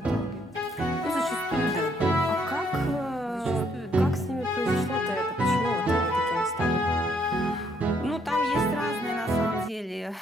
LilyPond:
<<
  \new Staff \with { instrumentName = "Bandoneon" } { \time 4/4 \key a \major \tempo 4 = 124 r4 <gis' gis''>8 <fis' fis''>8 <e' e''>8 <fis' fis''>8 <gis' gis''>8 <a' a''>8 | <e' e''>8. <fis' fis''>4 r2 r16 | r4 <gis' gis''>8 <fis' fis''>8 <gis' gis''>8 <a' a''>8 <b' b''>8 <gis' gis''>8 | <a' a''>8 <b' b''>8 <a' a''>8 <gis' gis''>2 r8 |
r4 <b' b''>8 <a' a''>8 <gis' gis''>8 <fis' fis''>8 <e' e''>8 <fis' fis''>8 | }
  \new Staff \with { instrumentName = "Violin section" } { \time 4/4 \key a \major r4 gis'8 fis'8 e'8 fis'8 gis'8 a'8 | e'8. fis'4 r2 r16 | r4 gis'8 fis'8 gis'8 a'8 b'8 gis'8 | a'8 b'8 a'8 gis'2 r8 |
r4 b'8 a'8 gis'8 fis'8 e'8 fis'8 | }
  \new Staff \with { instrumentName = "Bandoneon" } { \time 4/4 \key a \major r1 | r1 | r1 | r1 |
<gis b e'>8 r4 <gis b e'>8 r4 <gis b e'>8 r8 | }
  \new Staff \with { instrumentName = "Nylon-string guitar" } { \time 4/4 \key a \major <e b cis' e'>8 r4 <e b cis' e'>8 r4 <e b cis' e'>8 r8 | <cis e a cis' fis'>8 r4 <cis e a cis' fis'>8 r4 <cis e a cis' fis'>8 r8 | <b, fis b cis' fis'>8 r4 <b, fis b cis' fis'>8 r4 <b, fis b cis' fis'>8 r8 | <e a cis' e'>8 r4 <b, e gis b fis'>8 r4 <b, e gis b fis'>8 r8 |
<b, e gis b e'>8 r4 <b, e gis b e'>8 r4 <b, e gis b e'>8 r8 | }
  \new Staff \with { instrumentName = "Double bass" } { \clef bass \time 4/4 \key a \major a,,8 r4 e,,8 r4 a,,8 r8 | fis,,8 r4 cis,8 r4 fis,,8 r8 | fis,,8 r4 fis,,8 r4 fis,,8 r8 | e,8 r4 e,8 e,8 r8 b,,8 d,8 |
e,8 r4 b,,8 r4 e,8 r8 | }
>>